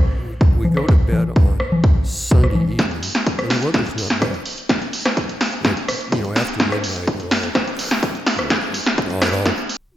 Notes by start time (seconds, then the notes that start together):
0.41 kick
0.65 low conga
0.77 cross-stick
0.89 kick
1.12 low conga
1.36 kick
1.60 cross-stick
1.72 low conga
1.84 kick
2.31 kick
2.44 cross-stick
2.55 low conga
2.79 kick, snare, closed hi-hat
2.91 closed hi-hat
3.03 open hi-hat
3.15 snare, closed hi-hat
3.26 kick, closed hi-hat
3.39 cross-stick, closed hi-hat
3.50 snare, open hi-hat
3.63 closed hi-hat
3.74 kick, snare, closed hi-hat
3.86 closed hi-hat
3.98 open hi-hat
4.10 snare, closed hi-hat
4.22 kick, cross-stick, closed hi-hat
4.34 closed hi-hat
4.46 open hi-hat
4.58 closed hi-hat
4.69 kick, snare, closed hi-hat
4.82 closed hi-hat
4.93 open hi-hat
5.06 cross-stick, snare, closed hi-hat
5.17 kick, closed hi-hat
5.29 closed hi-hat
5.41 snare, open hi-hat
5.53 closed hi-hat
5.65 kick, snare, closed hi-hat
5.77 closed hi-hat
5.88 cross-stick, open hi-hat
6.01 closed hi-hat
6.12 kick, closed hi-hat
6.25 closed hi-hat
6.36 snare, open hi-hat
6.48 closed hi-hat
6.60 kick, snare, closed hi-hat
6.72 cross-stick, closed hi-hat
6.84 open hi-hat
6.96 closed hi-hat
7.07 kick, closed hi-hat
7.20 closed hi-hat
7.31 snare, open hi-hat
7.44 closed hi-hat
7.55 kick, cross-stick, snare, closed hi-hat
7.67 closed hi-hat
7.79 open hi-hat
7.91 snare, closed hi-hat
8.03 kick, closed hi-hat
8.15 closed hi-hat
8.27 snare, open hi-hat
8.39 cross-stick, closed hi-hat
8.50 kick, snare, closed hi-hat
8.63 closed hi-hat
8.74 open hi-hat
8.86 snare
8.98 kick, closed hi-hat
9.10 closed hi-hat
9.22 cross-stick, snare, open hi-hat
9.34 closed hi-hat
9.46 kick, snare, closed hi-hat
9.58 closed hi-hat
9.69 open hi-hat